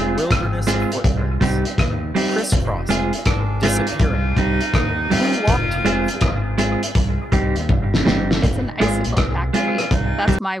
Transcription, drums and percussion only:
0.18 closed hi-hat
0.31 kick, cross-stick, closed hi-hat
0.68 closed hi-hat
0.92 closed hi-hat
1.04 kick, closed hi-hat
1.41 kick, closed hi-hat
1.65 closed hi-hat
1.78 kick, cross-stick, closed hi-hat
2.16 open hi-hat
2.38 closed hi-hat
2.52 kick, closed hi-hat
2.90 closed hi-hat
3.13 closed hi-hat
3.25 kick, cross-stick, closed hi-hat
3.63 closed hi-hat
3.87 closed hi-hat
3.99 kick, closed hi-hat
4.37 kick, closed hi-hat
4.61 closed hi-hat
4.74 kick, cross-stick, closed hi-hat
5.11 open hi-hat
5.33 closed hi-hat
5.48 kick, closed hi-hat
5.86 closed hi-hat
6.08 closed hi-hat
6.21 kick, cross-stick, closed hi-hat
6.58 closed hi-hat
6.83 closed hi-hat
6.95 kick, closed hi-hat
7.32 kick, closed hi-hat
7.56 closed hi-hat
7.69 kick
7.94 snare
8.07 snare
8.31 snare
8.43 kick, closed hi-hat
8.81 cross-stick, closed hi-hat
9.04 closed hi-hat
9.17 kick, cross-stick, closed hi-hat
9.54 closed hi-hat
9.78 cross-stick, closed hi-hat
9.91 kick, closed hi-hat
10.28 kick, closed hi-hat

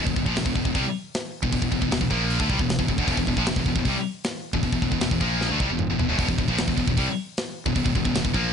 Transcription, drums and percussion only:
0.07 kick
0.16 kick
0.26 kick
0.36 snare, open hi-hat
0.46 kick
0.56 kick
0.65 kick
0.75 kick, open hi-hat
1.14 snare, open hi-hat
1.43 kick
1.53 kick, open hi-hat
1.62 kick
1.72 kick
1.82 kick
1.91 snare, open hi-hat
2.01 kick
2.11 kick
2.30 open hi-hat
2.40 kick
2.50 kick
2.59 kick
2.69 snare, open hi-hat
2.79 kick
2.88 kick
2.98 kick
3.08 kick, open hi-hat
3.17 kick
3.27 kick
3.37 kick
3.46 snare, open hi-hat
3.56 kick
3.66 kick
3.76 kick
3.85 kick, open hi-hat
4.24 snare, open hi-hat
4.53 kick
4.63 kick, open hi-hat
4.73 kick
4.82 kick
4.92 kick
5.01 snare, open hi-hat
5.11 kick
5.21 kick
5.41 snare
5.60 kick
5.79 mid tom
5.99 floor tom
6.19 kick, open hi-hat
6.29 kick
6.38 kick
6.48 kick
6.58 snare, open hi-hat
6.68 kick
6.78 kick
6.88 kick
6.98 kick, open hi-hat
7.37 snare, open hi-hat
7.66 kick
7.76 kick, open hi-hat
7.86 kick
7.95 kick
8.05 kick
8.15 snare, open hi-hat
8.25 kick
8.34 kick

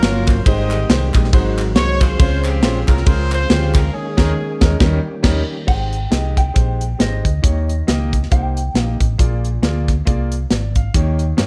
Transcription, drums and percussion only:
0.03 snare, ride
0.27 kick, clap, ride
0.46 kick, ride
0.71 clap, ride
0.90 snare, ride
1.14 kick, clap, ride
1.24 snare
1.33 kick, ride
1.58 clap, ride
1.76 snare, ride
2.01 kick, clap, ride
2.20 kick, ride
2.44 clap, ride
2.63 snare, ride
2.88 kick, clap, ride
2.97 snare
3.06 kick, ride
3.31 clap, ride
3.50 snare, ride
3.74 kick, clap, ride
4.18 kick, snare, crash
4.61 kick, snare
4.80 kick, snare
5.24 kick, snare, crash
5.68 kick, crash
5.93 closed hi-hat
6.12 snare, closed hi-hat
6.37 kick, snare, closed hi-hat
6.56 kick, closed hi-hat
6.81 closed hi-hat
7.00 snare, closed hi-hat
7.25 kick, closed hi-hat
7.44 kick, closed hi-hat
7.69 closed hi-hat
7.88 snare, closed hi-hat
8.13 kick, closed hi-hat
8.23 snare
8.31 kick, closed hi-hat
8.57 closed hi-hat
8.75 snare, closed hi-hat
9.00 kick, closed hi-hat
9.19 kick, closed hi-hat
9.45 closed hi-hat
9.63 snare, closed hi-hat
9.88 kick, snare, closed hi-hat
10.07 kick, closed hi-hat
10.32 closed hi-hat
10.50 snare, closed hi-hat
10.75 kick, closed hi-hat
10.94 kick, closed hi-hat
11.19 closed hi-hat
11.38 snare, closed hi-hat

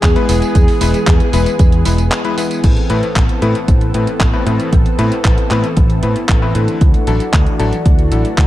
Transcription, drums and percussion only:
0.03 kick, clap, closed hi-hat, tambourine
0.16 closed hi-hat
0.29 open hi-hat, tambourine
0.42 closed hi-hat, tambourine
0.55 kick, closed hi-hat, tambourine
0.68 open hi-hat
0.81 open hi-hat, tambourine
0.94 closed hi-hat, tambourine
1.07 kick, clap, closed hi-hat, tambourine
1.20 closed hi-hat
1.33 open hi-hat, tambourine
1.46 closed hi-hat, tambourine
1.59 kick, closed hi-hat, tambourine
1.72 closed hi-hat
1.85 open hi-hat, tambourine
1.98 closed hi-hat, tambourine
2.12 clap, closed hi-hat, tambourine
2.25 closed hi-hat
2.38 open hi-hat, tambourine
2.51 closed hi-hat, tambourine
2.64 kick, closed hi-hat, crash
2.77 closed hi-hat
2.90 closed hi-hat
3.03 closed hi-hat
3.16 kick, clap, closed hi-hat
3.29 closed hi-hat
3.42 closed hi-hat
3.55 closed hi-hat
3.68 kick, closed hi-hat
3.81 closed hi-hat
3.94 closed hi-hat
4.07 closed hi-hat
4.20 kick, clap, closed hi-hat
4.47 closed hi-hat
4.60 closed hi-hat
4.73 kick, closed hi-hat
4.86 closed hi-hat
4.99 closed hi-hat
5.12 closed hi-hat
5.25 kick, clap, closed hi-hat
5.38 closed hi-hat
5.51 clap, closed hi-hat
5.64 closed hi-hat
5.77 kick, closed hi-hat
5.90 closed hi-hat
6.03 closed hi-hat
6.16 closed hi-hat
6.29 kick, clap, closed hi-hat
6.55 closed hi-hat
6.68 closed hi-hat
6.81 kick, closed hi-hat
6.94 closed hi-hat
7.07 closed hi-hat
7.20 closed hi-hat
7.33 kick, clap, closed hi-hat
7.47 closed hi-hat
7.60 closed hi-hat
7.73 closed hi-hat
7.86 kick, closed hi-hat
7.99 closed hi-hat
8.12 closed hi-hat
8.25 closed hi-hat
8.38 kick, clap, closed hi-hat

